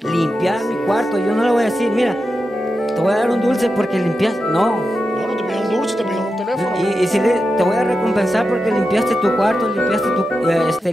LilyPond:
<<
  \new Staff \with { instrumentName = "Flute" } { \time 4/4 \key d \major \tempo 4 = 111 d'''8 a''8 b''8 a''8 fis''8 g''8 a''8 g''8~ | g''8 fis''8 g''2~ g''8 r8 | e'''8 b''8 cis'''8 b''8 g''8 a''8 b''8 a''8~ | a''8 g''8 a''2~ a''8 r8 |
\key b \dorian b''16 cis'''16 d'''8 e'''8 d'''8 fis'''16 e'''16 d'''8 fis'''16 e'''16 d'''8 | }
  \new Staff \with { instrumentName = "Clarinet" } { \time 4/4 \key d \major a'1 | b'8 cis''8 d''4 b'8 e''8 d''4 | e''4 fis''4 e''4 e''8 r8 | fis''4 e''8 d''8 fis''4 d''8 e''8 |
\key b \dorian fis''4 b'4 d''4 fis''4 | }
  \new Staff \with { instrumentName = "Oboe" } { \time 4/4 \key d \major fis'4 fis'2 fis'4 | g'4 a'8 g'2~ g'8~ | g'4 fis'4 e'4. r8 | fis'8 d'4. d'8 e'8 fis'4 |
\key b \dorian fis'8 fis'8 fis'8 fis'8 fis'8 fis'8 fis'8 fis'8 | }
  \new Staff \with { instrumentName = "French horn" } { \time 4/4 \key d \major a4 d'2 cis'4 | b8 a4. g8 b8 b4 | a2 a4 g8 r8 | fis4 b8 a8 fis4 fis4 |
\key b \dorian b8 b8 b8 b8 b8 b8 b8 b8 | }
  \new Staff \with { instrumentName = "Bassoon" } { \clef bass \time 4/4 \key d \major d,1~ | d,1 | cis,2.~ cis,8 r8 | d,1 |
\key b \dorian d,4 d,4 d,4 d,4 | }
>>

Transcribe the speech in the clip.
limpiar mi es. cuarto. Yo no le voy a decir, mira, te voy a dar un dulce porque limpias. No, No, no te piden un dulce, te piden un teléfono. y, y si le, te voy a recompensar porque limpiaste tu cuarto, limpiaste tu, eh, este,